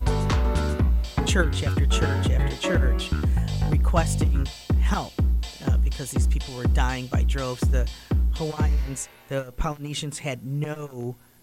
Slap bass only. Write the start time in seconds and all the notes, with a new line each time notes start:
0.06 G1
0.55 D2
0.79 A1
1.17 A1
1.42 E2
1.53 F#2
1.66 F#2
2.01 F#2
2.39 C#3
2.75 D2
3.12 D2
3.36 A1
3.48 G1
3.61 G1
3.96 G1
4.34 E2